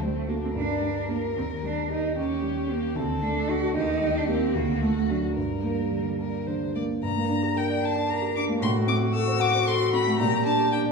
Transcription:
0.00 0.54 D2 soft
0.00 0.08 G3 soft
0.00 0.45 A3 soft
0.00 0.30 C4 soft
0.16 0.28 A3 soft
0.28 0.34 A#3 soft
0.28 0.53 D4 soft
0.28 0.53 F#4 soft
0.28 0.53 A4 soft
0.45 0.50 C4 soft
0.54 1.34 G2 soft
0.54 1.09 D4 medium
0.54 2.13 A#4 medium
0.81 1.25 G3 soft
1.09 1.18 A#3 soft
1.09 1.34 G4 soft
1.09 1.34 A#4 soft
1.37 2.15 D#2 soft
1.37 1.45 C4 soft
1.63 2.06 G3 soft
1.63 1.91 D4 medium
1.90 2.17 D#4 medium
1.90 2.14 G4 soft
2.16 2.93 D#2 soft
2.16 2.72 C#4 medium
2.16 2.97 G4 soft
2.42 2.85 G3 soft
2.68 2.99 A#3 medium
2.68 2.93 G4 soft
2.95 3.73 D2 soft
2.95 3.23 C4 medium
2.95 3.75 A4 medium
3.21 3.65 A3 soft
3.21 3.52 D4 medium
3.48 3.73 D4 soft
3.48 3.73 F#4 soft
3.48 3.75 F#4 medium
3.74 4.52 D#2 medium
3.74 4.19 D#4 medium
3.74 4.55 G4 medium
4.01 4.44 G3 soft
4.17 4.28 D4 medium
4.28 4.52 A#3 soft
4.28 4.57 C4 medium
4.28 4.52 G4 soft
4.54 5.34 D2 soft
4.54 4.82 A#3 medium
4.54 5.35 F#4 medium
4.82 5.26 A3 soft
4.82 4.90 A3 medium
5.10 5.18 F#3 medium
5.10 5.34 D4 soft
5.10 5.34 F#4 soft
5.35 6.99 G2 soft
5.35 6.72 G3 medium
5.35 6.11 A#4 soft
5.63 6.08 A#3 soft
5.91 6.36 D3 soft
6.19 6.64 D4 soft
6.19 6.48 A#4 soft
6.46 6.92 D3 soft
6.46 6.75 C5 soft
6.75 7.03 A#3 soft
6.75 6.83 D5 soft
7.03 8.58 G2 soft
7.03 7.58 A#5 medium
7.17 7.38 A#3 soft
7.29 7.51 D4 soft
7.43 7.65 G4 soft
7.56 7.78 A#4 soft
7.56 7.86 G5 medium
7.70 7.91 D5 soft
7.83 8.58 D4 medium
7.83 8.04 G5 soft
7.83 8.11 A5 medium
7.95 8.17 D5 soft
8.09 8.30 A#4 soft
8.09 8.36 A#5 medium
8.22 8.43 G4 soft
8.36 8.57 D4 soft
8.36 8.44 D6 medium
8.49 8.62 A#3 soft
8.61 10.15 A2 medium
8.61 10.16 F#4 medium
8.61 8.70 C6 medium
8.75 8.96 A3 soft
8.87 9.09 C4 soft
8.87 8.96 D6 medium
9.01 9.22 F#4 soft
9.14 9.36 A4 soft
9.14 9.43 E6 medium
9.28 9.49 C5 medium
9.40 9.61 F#5 medium
9.40 9.69 D6 medium
9.55 9.75 C5 medium
9.67 9.88 A4 soft
9.67 9.93 C6 medium
9.80 10.01 F#4 soft
9.93 10.14 C4 soft
9.93 10.18 B5 medium
10.07 10.19 A3 soft
10.18 10.92 A#2 medium
10.18 10.92 G4 medium
10.18 10.45 A#5 medium
10.32 10.54 G3 soft
10.46 10.67 D4 soft
10.46 10.72 A5 medium
10.60 10.81 G4 soft
10.72 10.92 D4 soft
10.72 10.80 G5 medium
10.86 10.92 D5 soft

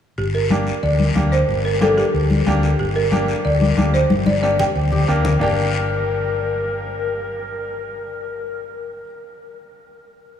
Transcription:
0.18 0.70 G1 medium
0.18 0.25 G4 medium
0.18 long guiro medium
0.34 0.85 A#4 medium
0.50 0.73 A#3 medium
0.50 0.73 D4 medium
0.50 0.73 G4 medium
0.50 high conga medium
0.50 short guiro medium
0.67 short guiro medium
0.83 1.09 D2 medium
0.83 1.29 D5 medium
0.83 long guiro medium
0.99 high conga medium
1.15 1.42 D2 medium
1.15 1.38 A#3 medium
1.15 1.39 D4 medium
1.15 1.39 G4 medium
1.15 high conga medium
1.15 short guiro medium
1.32 1.62 C5 medium
1.32 short guiro medium
1.49 2.01 G1 medium
1.49 long guiro medium
1.65 1.80 A#4 medium
1.81 2.04 A#3 medium
1.81 2.04 D4 medium
1.81 2.04 G4 medium
1.81 1.89 A4 medium
1.81 high conga medium
1.81 short guiro medium
1.98 2.59 G4 medium
1.98 short guiro medium
2.14 2.40 D2 medium
2.14 long guiro medium
2.30 high conga medium
2.47 2.73 D2 medium
2.47 2.69 A#3 medium
2.47 2.70 D4 medium
2.47 2.70 G4 medium
2.47 high conga medium
2.47 short guiro medium
2.63 short guiro medium
2.79 3.32 G1 medium
2.79 2.87 G4 medium
2.79 long guiro medium
2.96 3.41 A#4 medium
3.12 3.35 A#3 medium
3.12 3.35 D4 medium
3.12 3.35 G4 medium
3.12 high conga medium
3.12 short guiro medium
3.28 short guiro medium
3.45 3.71 D2 medium
3.45 3.91 D5 medium
3.45 long guiro medium
3.61 high conga medium
3.77 4.04 D2 medium
3.77 4.00 A#3 medium
3.77 4.00 D4 medium
3.77 4.01 G4 medium
3.77 high conga medium
3.77 short guiro medium
3.94 4.24 C5 medium
3.94 short guiro medium
4.10 4.63 G1 medium
4.10 high conga medium
4.10 long guiro medium
4.26 4.42 D5 medium
4.26 high conga loud
4.43 4.66 A#3 medium
4.43 4.66 D4 medium
4.43 4.66 G4 medium
4.43 4.50 D5 loud
4.43 short guiro medium
4.59 5.21 G5 medium
4.59 low conga loud
4.59 short guiro medium
4.76 5.02 D2 medium
4.76 long guiro medium
4.91 5.10 G4 medium
4.91 low conga medium
5.08 5.35 D2 medium
5.08 5.31 A#3 medium
5.08 5.31 D4 medium
5.08 5.32 G4 medium
5.08 5.41 A#4 medium
5.08 short guiro medium
5.25 low conga loud
5.25 short guiro medium
5.39 9.03 G1 medium
5.39 9.00 A#3 medium
5.39 9.02 D4 medium
5.39 9.04 G4 medium
5.39 8.79 A#4 medium
5.39 9.02 D5 medium
5.39 low conga medium
5.39 long guiro medium

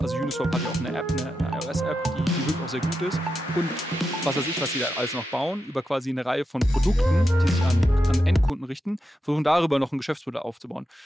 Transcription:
0.00 0.29 C5 medium
0.00 riser medium
0.00 high conga medium
0.23 high bongo medium
0.31 0.66 A#4 medium
0.31 closed hi-hat medium
0.44 high conga medium
0.53 snare loud
0.65 low woodblock medium
0.74 closed hi-hat medium
0.74 high conga medium
0.87 1.18 G#4 medium
0.87 high bongo medium
1.09 closed hi-hat soft
1.09 high conga medium
1.18 closed hi-hat medium
1.40 high conga loud
1.53 low woodblock soft
1.61 closed hi-hat medium
1.74 2.18 C5 medium
1.74 high conga medium
2.05 closed hi-hat medium
2.05 low conga medium
2.05 low woodblock medium
2.18 high conga medium
2.27 snare loud
2.48 closed hi-hat medium
2.48 high conga medium
2.83 closed hi-hat soft
2.83 high conga medium
2.92 closed hi-hat medium
3.13 high conga loud
3.27 low woodblock medium
3.36 closed hi-hat medium
3.48 high conga medium
3.70 high bongo medium
3.79 closed hi-hat medium
3.91 high conga loud
4.01 snare loud
4.13 low woodblock medium
4.22 closed hi-hat medium
4.22 high conga medium
4.35 high bongo medium
4.57 closed hi-hat soft
4.57 high conga loud
4.66 closed hi-hat medium
6.61 7.04 F1 loud
6.61 kick loud
6.61 crash loud
6.74 low woodblock medium
6.83 closed hi-hat medium
6.96 7.25 C5 medium
7.05 8.34 F2 loud
7.26 7.61 A#4 medium
7.26 closed hi-hat medium
7.48 snare loud
7.48 clap medium
7.61 low woodblock medium
7.70 closed hi-hat medium
7.83 8.14 G#4 medium
7.83 kick loud
8.05 closed hi-hat soft
8.14 closed hi-hat medium
8.36 8.50 F1 loud
8.36 kick loud

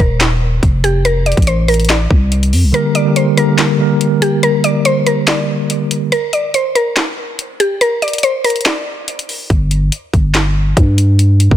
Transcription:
0.00 0.60 D#1 loud
0.00 0.80 A#4 medium
0.20 snare loud
0.20 clap medium
0.20 closed hi-hat medium
0.63 1.34 F1 loud
0.63 kick medium
0.63 closed hi-hat medium
0.84 1.03 G4 medium
0.84 closed hi-hat medium
1.05 1.24 A#4 loud
1.05 closed hi-hat medium
1.26 1.45 D5 medium
1.26 closed hi-hat soft
1.32 closed hi-hat medium
1.37 2.08 A1 loud
1.37 kick loud
1.37 closed hi-hat medium
1.42 closed hi-hat medium
1.47 1.66 C5 medium
1.47 closed hi-hat medium
1.68 1.88 A#4 medium
1.68 closed hi-hat medium
1.68 open hi-hat soft
1.74 closed hi-hat medium
1.80 closed hi-hat medium
1.85 closed hi-hat medium
1.89 2.70 D5 medium
1.89 snare loud
1.89 clap medium
1.89 closed hi-hat medium
2.11 2.54 C2 loud
2.11 kick medium
2.32 closed hi-hat medium
2.43 closed hi-hat medium
2.53 2.66 F2 loud
2.53 open hi-hat medium
2.64 2.74 C2 loud
2.72 3.03 D3 loud
2.72 3.03 G3 medium
2.72 3.04 A#3 medium
2.72 3.04 G4 medium
2.72 2.93 A#4 loud
2.72 3.04 A#4 loud
2.72 closed hi-hat medium
2.95 3.14 D5 medium
2.95 closed hi-hat medium
3.05 3.34 D3 medium
3.05 3.35 G3 medium
3.05 3.35 A#3 medium
3.05 3.35 G4 medium
3.05 3.36 A#4 medium
3.16 3.35 C5 medium
3.16 closed hi-hat medium
3.36 3.76 D3 medium
3.36 3.76 G3 medium
3.36 3.77 A#3 medium
3.36 3.77 G4 medium
3.36 4.18 A#4 medium
3.36 3.77 A#4 medium
3.36 closed hi-hat medium
3.58 snare loud
3.58 clap medium
3.58 closed hi-hat medium
3.78 4.42 D3 medium
3.78 4.43 G3 medium
3.78 4.43 A#3 medium
3.78 4.44 G4 medium
3.78 4.44 A#4 medium
4.01 closed hi-hat medium
4.22 4.41 G4 medium
4.22 closed hi-hat medium
4.43 4.62 A#4 loud
4.43 closed hi-hat medium
4.64 4.83 D5 medium
4.64 closed hi-hat medium
4.85 5.05 C5 loud
4.85 closed hi-hat medium
5.07 5.26 A#4 medium
5.07 closed hi-hat medium
5.27 6.08 D5 medium
5.27 snare loud
5.27 clap medium
5.27 closed hi-hat medium
5.70 closed hi-hat medium
5.91 closed hi-hat medium
6.12 6.31 A#4 loud
6.12 closed hi-hat medium
6.33 6.52 D5 medium
6.33 closed hi-hat medium
6.54 6.74 C5 medium
6.54 closed hi-hat medium
6.75 7.56 A#4 medium
6.75 closed hi-hat medium
6.97 snare loud
6.97 clap medium
6.97 closed hi-hat medium
7.39 closed hi-hat medium
7.60 7.79 G4 medium
7.60 closed hi-hat medium
7.81 8.00 A#4 loud
7.81 closed hi-hat medium
8.02 8.21 D5 medium
8.02 closed hi-hat soft
8.08 closed hi-hat medium
8.13 closed hi-hat medium
8.18 closed hi-hat medium
8.23 8.43 C5 medium
8.23 closed hi-hat medium
8.44 8.64 A#4 medium
8.44 closed hi-hat medium
8.44 open hi-hat soft
8.50 closed hi-hat medium
8.56 closed hi-hat medium
8.61 closed hi-hat medium
8.66 9.46 D5 medium
8.66 snare loud
8.66 clap medium
8.66 closed hi-hat medium
9.08 closed hi-hat medium
9.19 closed hi-hat medium
9.29 open hi-hat medium
9.50 9.91 G1 loud
9.50 kick loud
9.50 closed hi-hat medium
9.71 closed hi-hat medium
9.92 closed hi-hat medium
10.13 10.74 G1 loud
10.13 kick medium
10.13 closed hi-hat medium
10.35 snare loud
10.35 clap medium
10.35 closed hi-hat medium
10.77 11.48 G2 loud
10.77 kick medium
10.77 closed hi-hat medium
10.98 closed hi-hat medium
11.19 closed hi-hat medium
11.40 closed hi-hat medium
11.50 11.56 F1 loud
11.50 11.56 D3 medium
11.50 11.56 G3 medium
11.50 11.56 A#3 medium
11.50 11.56 G4 medium
11.50 kick loud

